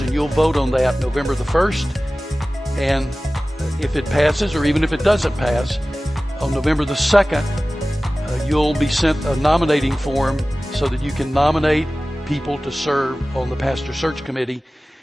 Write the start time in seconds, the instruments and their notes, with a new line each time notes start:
Already playing: fingered electric bass G#1, analog polysynth F#3 G#3 B3 D#4 G#4
0.08 synth pluck B4, kick, closed hi-hat, shaker
0.20 shaker
0.31 fingered electric bass G#1, synth pluck C#5, open hi-hat, shaker
0.43 shaker
0.54 fingered electric bass G#1, analog polysynth F#3 G#3 B3 D#4 G#4, kick, clap, closed hi-hat, shaker
0.67 synth pluck B4, shaker
0.78 fingered electric bass B1, open hi-hat, shaker
0.90 synth pluck C#5, shaker
1.01 analog polysynth F#3 G#3 B3 D#4 G#4, kick, closed hi-hat, shaker
1.13 shaker
1.25 fingered electric bass G#1, synth pluck B4, open hi-hat, shaker
1.37 shaker
1.48 fingered electric bass G#1, analog polysynth F#3 G#3 B3 D#4 G#4, kick, clap, closed hi-hat, shaker
1.60 shaker
1.72 fingered electric bass C2, open hi-hat, shaker
1.84 shaker
1.95 fingered electric bass C#2, analog polysynth C#4 E4 G#4, synth pluck C#5, kick, closed hi-hat, shaker
2.07 shaker
2.19 synth pluck C#5, open hi-hat, shaker
2.30 fingered electric bass C#2, shaker
2.42 analog polysynth C#4 E4 G#4, kick, clap, closed hi-hat, shaker
2.54 synth pluck E5, shaker
2.65 fingered electric bass C#2, open hi-hat, shaker
2.77 synth pluck C#5, shaker
2.89 analog polysynth C#4 E4 G#4, synth pluck C#5, kick, closed hi-hat, shaker
3.00 fingered electric bass B1, shaker
3.12 open hi-hat, shaker
3.24 fingered electric bass C#2, synth pluck E5, shaker
3.36 analog polysynth C#4 E4 G#4, kick, clap, closed hi-hat, shaker
3.47 shaker
3.59 fingered electric bass D#2, open hi-hat, shaker
3.71 shaker
3.82 fingered electric bass E1, analog polysynth F#3 G#3 B3 E4 G#4, synth pluck B4, kick, closed hi-hat, shaker
3.94 shaker
4.06 fingered electric bass E1, synth pluck C#5, open hi-hat, shaker
4.18 shaker
4.29 fingered electric bass F#1, analog polysynth F#3 G#3 B3 E4 G#4, kick, clap, closed hi-hat, shaker
4.41 synth pluck B4, shaker
4.53 fingered electric bass E1, open hi-hat, shaker
4.65 synth pluck C#5, shaker
4.76 analog polysynth F#3 G#3 B3 E4 F#4, kick, closed hi-hat, shaker
4.88 shaker
5.00 fingered electric bass E1, synth pluck B4, open hi-hat, shaker
5.11 shaker
5.23 fingered electric bass F#1, analog polysynth F#3 G#3 B3 E4 G#4, kick, clap, closed hi-hat, shaker
5.35 shaker
5.46 fingered electric bass C2, open hi-hat, shaker
5.58 shaker
5.70 fingered electric bass C#2, analog polysynth C#4 E4 G#4, synth pluck C#5, kick, closed hi-hat, shaker
5.82 shaker
5.93 synth pluck C#5, open hi-hat, shaker
6.05 fingered electric bass C#2, shaker
6.17 analog polysynth C#4 E4 B4, kick, clap, closed hi-hat, shaker
6.29 synth pluck E5, shaker
6.40 fingered electric bass B1, open hi-hat, shaker
6.52 synth pluck E5, shaker
6.64 analog polysynth C#4 E4 G#4, kick, closed hi-hat, shaker
6.76 fingered electric bass C#2, shaker
6.88 synth pluck E5, open hi-hat, shaker
6.99 fingered electric bass C#2, shaker
7.11 analog polysynth C#4 E4 G#4, kick, clap, closed hi-hat, shaker
7.23 shaker
7.34 fingered electric bass G#1, analog polysynth F#3 G#3 B3 D#4 G#4, open hi-hat, shaker
7.46 shaker
7.58 synth pluck B4, kick, closed hi-hat, shaker
7.69 shaker
7.81 fingered electric bass G#1, synth pluck C#5, open hi-hat, shaker
7.93 shaker
8.04 fingered electric bass G#1, analog polysynth F#3 G#3 B3 D#4 G#4, kick, clap, closed hi-hat, shaker
8.16 synth pluck D#5, shaker
8.28 fingered electric bass B1, open hi-hat, shaker
8.40 synth pluck C#5, shaker
8.51 analog polysynth F#3 G#3 B3 D#4 G#4, kick, closed hi-hat, shaker
8.63 shaker
8.75 fingered electric bass G#1, synth pluck D#5, open hi-hat, shaker
8.87 shaker
8.98 fingered electric bass G#1, analog polysynth F#3 G#3 B3 D#4 G#4, kick, clap, closed hi-hat, shaker
9.10 shaker
9.22 fingered electric bass G1, open hi-hat, shaker
9.33 shaker
9.45 fingered electric bass G#1, analog polysynth F#3 G#3 B3 D#4 G#4, synth pluck C#5, kick, closed hi-hat, shaker
9.57 shaker
9.69 synth pluck B4, open hi-hat, shaker
9.80 fingered electric bass G#1, shaker
9.92 analog polysynth F#3 G#3 B3 D#4 G#4, kick, clap, closed hi-hat, shaker
10.04 synth pluck B4, shaker
10.16 fingered electric bass G#1, open hi-hat, shaker
10.27 synth pluck C#5, shaker
10.39 analog polysynth F#3 G#3 B3 D#4 G#4, synth pluck B4, kick, closed hi-hat, shaker
10.51 fingered electric bass F#1, shaker
10.62 open hi-hat, shaker
10.74 fingered electric bass G#1, synth pluck D#5, shaker
10.86 fingered electric bass G#1, analog polysynth F#3 G#3 B3 D#4 G#4, kick, clap, closed hi-hat, shaker
10.98 shaker
11.09 fingered electric bass D#1, open hi-hat, shaker
11.21 shaker
11.32 fingered electric bass E1, analog polysynth F#3 B3 E4 G#4
13.20 fingered electric bass C#2, analog polysynth E3 G#3 C#4 G#4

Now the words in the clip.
and you'll vote on that November the 1st. And uh, if it passes or even if it doesn't pass, on November the 2nd, uh, you'll be sent a nominating form so that you can nominate people to serve on the pastor search committee.